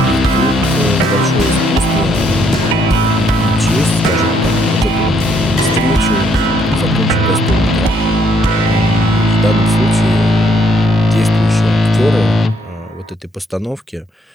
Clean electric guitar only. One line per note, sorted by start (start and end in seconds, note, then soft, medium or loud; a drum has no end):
0.00 0.11 G3 medium
0.00 0.11 C4 medium
0.00 0.11 E4 medium
0.00 0.11 C5 medium
0.25 0.49 G3 medium
0.25 0.49 C4 medium
0.25 0.49 E4 medium
0.25 0.50 C5 medium
0.63 muted clean electric guitar stroke soft
1.00 1.25 G3 medium
1.00 1.25 C4 medium
1.00 1.25 E4 medium
1.00 1.26 C5 medium
1.76 2.01 A3 medium
1.76 2.02 C4 medium
1.76 2.02 E4 medium
1.76 2.02 B4 medium
2.71 2.90 A3 medium
2.71 2.90 C4 medium
2.71 2.91 E4 medium
2.71 2.91 B4 medium
2.91 3.16 A3 medium
2.91 3.16 C4 medium
2.91 3.16 E4 medium
2.91 3.17 B4 medium
3.29 3.54 A3 medium
3.29 3.54 C4 medium
3.29 3.54 E4 medium
3.29 3.54 B4 medium
3.67 muted clean electric guitar stroke soft
4.05 4.30 A3 medium
4.05 4.30 C4 medium
4.05 4.31 E4 medium
4.05 4.31 B4 medium
4.82 5.07 A3 medium
4.82 5.07 C4 medium
4.82 5.07 E4 medium
4.82 5.07 B4 medium
5.77 5.95 A3 medium
5.77 5.96 C4 medium
5.77 5.96 E4 medium
5.77 5.96 B4 medium
5.96 6.21 A3 medium
5.96 6.21 C4 medium
5.96 6.22 E4 medium
5.96 6.22 B4 medium
6.35 6.59 A3 medium
6.35 6.59 C4 medium
6.35 6.60 E4 medium
6.35 6.60 B4 medium
6.73 muted clean electric guitar stroke soft
7.10 7.35 A3 medium
7.10 7.35 C4 medium
7.10 7.36 E4 medium
7.10 7.36 B4 medium
7.85 8.42 A2 medium
7.85 8.43 E3 medium
7.85 8.44 A3 medium
7.85 8.44 C4 medium
7.85 8.45 E4 medium
7.89 8.45 B4 medium
8.42 12.42 A2 medium
8.42 12.42 E3 medium
8.42 12.43 A3 medium
8.42 12.43 C4 medium
8.42 12.43 E4 medium
8.42 12.44 B4 medium